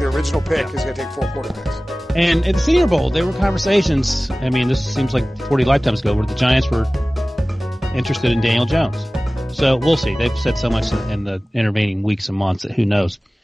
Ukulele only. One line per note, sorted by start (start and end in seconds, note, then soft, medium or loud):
0.13 0.33 E4 loud
0.13 0.33 G#4 medium
0.13 0.33 C#5 medium
0.46 0.53 F#4 medium
0.46 0.53 A#4 medium
0.46 0.53 C#5 loud
0.56 0.70 F#4 medium
0.56 0.70 A#4 medium
0.56 0.70 C#5 medium
0.78 0.92 F#4 medium
0.78 0.92 A#4 medium
0.78 0.92 D#5 medium
1.00 1.20 F#4 medium
1.00 1.20 A#4 medium
1.00 1.20 C#5 medium
1.34 1.47 D#4 medium
1.34 1.47 G#4 medium
1.34 1.47 B4 medium
1.56 1.62 D#4 medium
1.56 1.62 G#4 medium
1.56 1.63 B4 medium
1.67 1.80 D#4 medium
1.67 1.80 G#4 medium
1.67 1.80 B4 medium
1.88 2.08 D#4 medium
1.88 2.08 G#4 medium
1.88 2.09 C#5 medium
2.21 2.28 D#4 medium
2.21 2.28 F#4 medium
2.21 2.28 B4 medium
2.32 2.46 D#4 medium
2.32 2.46 F#4 medium
2.32 2.46 B4 medium
2.54 2.68 D#4 medium
2.54 2.68 F#4 medium
2.54 2.68 B4 medium
2.77 2.96 D#4 medium
2.77 2.96 F#4 medium
2.77 2.97 G#4 medium
3.10 3.23 D#4 medium
3.10 3.23 F#4 medium
3.10 3.23 B4 medium
3.32 3.38 D#4 medium
3.32 3.38 F#4 medium
3.32 3.39 B4 medium
3.43 3.56 D#4 loud
3.43 3.56 F#4 medium
3.43 3.57 B4 loud
3.64 3.84 D#4 medium
3.64 3.84 F#4 medium
3.64 3.85 A#4 loud
4.08 4.22 C#4 medium
4.08 4.22 F#4 medium
4.08 4.22 A#4 medium
4.30 4.37 C#4 medium
4.30 4.37 F#4 medium
4.30 4.38 G#4 medium
4.41 4.48 C#4 medium
4.41 4.48 F#4 medium
4.41 4.48 A#4 medium
4.51 4.72 C#4 medium
4.51 4.72 F#4 medium
4.51 4.72 A#4 medium
4.85 4.92 D#4 medium
4.85 4.92 G#4 medium
4.85 4.92 B4 medium
4.96 5.09 D#4 medium
4.96 5.10 G#4 medium
4.96 5.10 A#4 medium
5.18 5.32 D#4 medium
5.18 5.32 G#4 medium
5.18 5.32 B4 medium
5.40 5.62 D#4 medium
5.40 5.62 G#4 medium
5.40 5.63 B4 medium
5.83 5.97 D#4 medium
5.83 5.98 F#4 medium
5.83 5.98 B4 medium
6.06 6.13 D#4 medium
6.06 6.13 F#4 medium
6.06 6.14 G#4 medium
6.17 6.24 D#4 medium
6.17 6.24 F#4 medium
6.17 6.24 A#4 medium
6.28 6.48 D#4 medium
6.28 6.48 F#4 medium
6.28 6.49 B4 medium
6.61 6.68 E4 medium
6.61 6.68 G#4 medium
6.61 6.68 C#5 medium
6.72 6.86 E4 medium
6.72 6.86 G#4 medium
6.72 6.86 C#5 medium
6.72 6.93 F#5 medium
6.94 7.08 E4 medium
6.94 7.08 G#4 medium
6.94 7.08 C#5 loud
6.94 7.15 E5 medium
7.17 7.39 E4 medium
7.17 7.39 G#4 medium
7.17 7.37 C#5 medium
7.17 7.39 D#5 medium
7.61 7.74 F#4 medium
7.61 7.75 A#4 medium
7.61 7.75 C#5 loud
7.83 7.90 F#4 medium
7.83 7.90 A#4 medium
7.83 7.90 C#5 medium
7.94 8.00 F#4 medium
7.94 8.01 A#4 medium
7.94 8.01 C#5 medium
8.05 8.25 F#4 medium
8.05 8.25 A#4 medium
8.05 8.25 C#5 medium
8.38 8.44 D#4 medium
8.38 8.45 G#4 medium
8.38 8.45 B4 medium
8.49 8.62 D#4 medium
8.49 8.63 G#4 medium
8.49 8.63 A#4 medium
8.70 8.84 D#4 medium
8.70 8.85 G#4 medium
8.70 8.85 B4 medium
8.92 9.15 D#4 medium
8.92 9.15 G#4 medium
8.92 9.15 B4 medium
9.36 9.50 D#4 medium
9.36 9.50 F#4 medium
9.36 9.51 B4 medium
9.58 9.65 D#4 medium
9.58 9.66 F#4 medium
9.58 9.66 C#5 medium
9.69 9.76 D#4 medium
9.69 9.77 F#4 medium
9.69 9.77 B4 medium
9.81 10.01 D#4 medium
9.81 10.01 F#4 medium
9.81 10.01 B4 medium
10.14 10.21 E4 medium
10.14 10.21 G#4 medium
10.14 10.21 C#5 medium
10.25 10.39 E4 medium
10.25 10.39 G#4 medium
10.25 10.39 C#5 medium
10.47 10.61 E4 medium
10.47 10.61 G#4 medium
10.47 10.61 D#5 medium
10.69 10.91 E4 medium
10.69 10.90 G#4 medium
10.69 10.92 E5 medium
10.91 11.12 D#4 medium
10.91 11.12 F#4 medium
10.91 11.12 B4 medium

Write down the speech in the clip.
the original pick is going to take four quarterbacks." and at the Senior Bowl, there were conversations. I mean, this seems like 40 lifetimes ago where the Giants were interested in Daniel Jones. So we'll see. They've said so much in, in the intervening weeks and months that who knows.